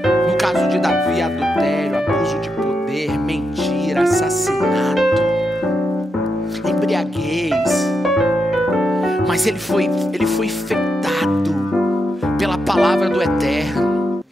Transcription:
upright piano
0.04 A1 F#4 C5
0.54 F#3 C4 D4 E5
0.89 D5 F#5
1.05 E2
1.42 G5
1.55 G3 D4 E4 E5
1.93 D5
2.07 A1 G4 C#5
2.57 A3 C#4 G4
3.08 D2
3.58 F#3 C4 D4
3.97 F4
4.10 A1 F#4
4.47 G4
4.60 F#3 C4 D4 A4
4.97 C5
5.12 A1
5.62 F#3 C4 D4
6.14 A1 A2
6.64 F#3 C4 D4
7.15 A1
7.51 E5
7.65 F#3 C4 D4
7.70 D5
8.05 C#5
8.16 A1
8.20 C5
8.53 B4
8.68 F#3 C4 D4
8.73 A4
9.03 F#4
9.18 A1
9.69 F#3 C4 D4
10.20 A1 A2
10.70 F#3 C4 D4 D5
11.06 B4
11.21 G2
11.72 G3 B3 F4
12.23 D2
12.73 G3 B3 F4 D5
13.11 B4
13.25 D2
13.75 G3 B3 F4

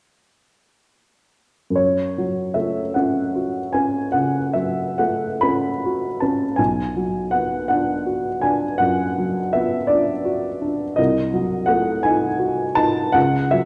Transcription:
upright piano
1.70 F#2
1.75 C#5
2.18 F#3
2.54 A3 E5
2.94 C#4 F#5
3.36 F#4
3.73 C#4 G#5
4.12 C#3 F#5
4.53 F#3 E5
4.98 A3 F#5
5.41 C#4 B5
5.85 F#4
6.20 C#4 A5
6.56 B1 G#5
6.97 F#3
7.31 B3 F#5
7.68 D4 F#5
8.06 F#4
8.41 D4 G#5
8.78 F#2 F#5
9.18 F#3
9.53 B3 E5
9.87 D4 D5
10.25 F#4
10.62 D4
10.96 C2 D#5
11.34 F#3
11.66 A3 F#5
12.03 D#4 G#5
12.39 F#4
12.75 D#4 A5
13.12 C#2 F#5
13.51 F#3 E5

